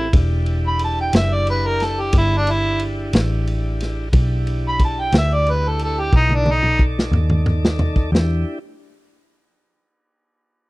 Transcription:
Already playing: picked electric bass A1, harmonica E4
0.13 picked electric bass E1, tonewheel organ D4 E4 G4, kick, ride
0.46 ride
0.67 harmonica B5
0.79 ride
0.84 harmonica A5
1.01 harmonica G5
1.13 picked electric bass F#1, harmonica E5, snare, ride
1.34 harmonica D5
1.47 harmonica B4, ride
1.67 harmonica A#4
1.80 harmonica A4, snare, ride
2.01 harmonica G4
2.13 picked electric bass G1, kick, ride
2.18 harmonica E4
2.37 harmonica D4
2.47 harmonica E4, ride
2.79 ride
3.13 picked electric bass A1, snare, ride
3.47 ride
3.80 snare, ride
4.13 picked electric bass B1, tonewheel organ D4 E4 G4, kick, ride
4.47 ride
4.68 harmonica B5
4.79 kick, ride
4.84 harmonica A5
5.00 harmonica G5
5.12 picked electric bass D2, snare, ride
5.18 harmonica E5
5.34 harmonica D5
5.47 harmonica B4, ride
5.69 harmonica A4
5.79 harmonica A4, ride
6.00 harmonica G4
6.13 picked electric bass B1, tonewheel organ D#4 E4 A#4, harmonica D#4, kick
6.30 high tom
6.35 harmonica D4
6.46 tonewheel organ D#4 A4 D5, high tom
6.51 harmonica D#4
6.63 mid tom
6.79 kick
6.99 snare
7.12 picked electric bass D#2, mid tom
7.30 mid tom
7.46 mid tom
7.65 snare
7.79 floor tom
7.96 kick
8.12 picked electric bass E2, tonewheel organ D4 E4 G4, snare

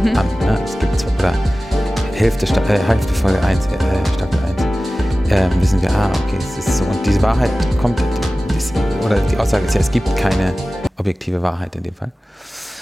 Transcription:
Already playing: log drum bass A1, grand piano G3 B3 C4 E4 G4 A4 D5 E5 G5, analog synth pad A4 G5 B5 C6
0.03 shaker
0.15 log drum bass A1, grand piano E4 C5 A5, cross-stick, snare, open hi-hat, low conga, shaker
0.29 grand piano C4 A4, shaker
0.40 grand piano G3 A#3 D4 F4 A4, analog synth pad G4 F5 G5 A5, kick, low conga, shaker
0.56 shaker
0.67 open hi-hat, shaker
0.81 log drum bass G1, cross-stick, shaker
0.93 kick, high bongo, shaker
1.07 log drum bass A1, shaker
1.19 cross-stick, open hi-hat, high bongo, low bongo, shaker
1.33 log drum bass G1, cross-stick, shaker
1.45 kick, low conga, shaker
1.60 shaker
1.70 log drum bass G1, grand piano G3 A3 D4 F4 A4, open hi-hat, shaker
1.78 grand piano A#3
1.86 low bongo, shaker
1.97 kick, clap, high bongo, shaker
2.12 shaker
2.23 log drum bass F1, open hi-hat, low conga, shaker
2.37 shaker
2.49 grand piano G3 C4 D4 D#4 A#4, analog synth pad A#4 D5 D6, kick, low conga, shaker
2.64 shaker
2.76 open hi-hat, shaker
2.90 log drum bass C2, cross-stick, shaker
3.02 kick, high bongo, shaker
3.16 log drum bass C2, shaker
3.27 grand piano G3 C4 D4 D#4 C5, open hi-hat, high bongo, low bongo, shaker
3.42 log drum bass A#1, cross-stick, snare, shaker
3.54 kick, low conga, shaker
3.69 shaker
3.79 log drum bass C2, grand piano G3 C4 D4 D#4 A#4, cross-stick, open hi-hat, shaker
3.94 low bongo, shaker
4.06 kick, clap, high bongo, shaker
4.21 shaker
4.32 log drum bass C2, cross-stick, snare, open hi-hat, low conga, shaker
4.46 shaker
4.57 grand piano G3 B3 C4 E4 A4, analog synth pad A4 G5 B5, kick, low conga, shaker
4.73 shaker
4.85 open hi-hat, shaker
4.99 log drum bass A1, cross-stick, shaker
5.11 kick, high bongo, shaker
5.25 log drum bass C2, shaker
5.37 cross-stick, open hi-hat, high bongo, low bongo, shaker
5.51 log drum bass A1, cross-stick, shaker
5.63 kick, low conga, shaker
5.78 shaker
5.88 log drum bass A1, grand piano G3 C4 E4 B4, open hi-hat, shaker
5.98 grand piano C5
6.03 low bongo, shaker
6.15 kick, clap, high bongo, shaker
6.29 shaker
6.40 log drum bass G1, open hi-hat, low conga, shaker
6.55 shaker
6.66 grand piano G3 B3 C4 E4 A4, kick, low conga, shaker
6.82 shaker
6.93 open hi-hat, shaker
7.07 log drum bass A1, cross-stick, shaker
7.19 kick, high bongo, shaker
7.33 log drum bass A1, shaker
7.44 grand piano G3 C4 E4 B4 C5, open hi-hat, high bongo, low bongo, shaker
7.60 log drum bass G1, cross-stick, snare, shaker
7.71 kick, low conga, shaker
7.86 shaker
7.96 log drum bass A1, grand piano G3 B3 C4 E4 A4, cross-stick, open hi-hat, shaker
8.11 low bongo, shaker
8.23 kick, clap, high bongo, shaker
8.38 shaker
8.49 log drum bass A1, cross-stick, snare, open hi-hat, low conga, shaker
8.64 shaker
8.75 grand piano G3 A#3 D4 F4 A4, analog synth pad G4 F5 G5 A5, kick, low conga, shaker
8.90 shaker
9.02 open hi-hat, shaker
9.16 log drum bass G1, cross-stick, shaker
9.28 kick, high bongo, shaker
9.42 log drum bass A1, shaker
9.54 cross-stick, open hi-hat, high bongo, low bongo, shaker
9.68 log drum bass G1, cross-stick, shaker
9.80 kick, low conga, shaker
9.95 shaker
10.05 log drum bass G1, grand piano G3 A#3 D4 F4 A4, open hi-hat, shaker
10.15 grand piano A#4
10.20 low bongo, shaker
10.32 grand piano F4 D5, kick, clap, high bongo, shaker
10.47 shaker
10.58 log drum bass F1, grand piano A4 F5, open hi-hat, low conga, shaker
10.72 grand piano C5 A5, shaker
10.83 grand piano G3

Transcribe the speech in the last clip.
an. Ne? Es gibt oder Hälfte, äh, Hälfte Folge 1, äh, Staffel 1, ähm, wissen wir, ah, okay, es ist so. Und diese Wahrheit kommt, die, das, oder die Aussage ist ja, es gibt keine objektive Wahrheit in dem Fall.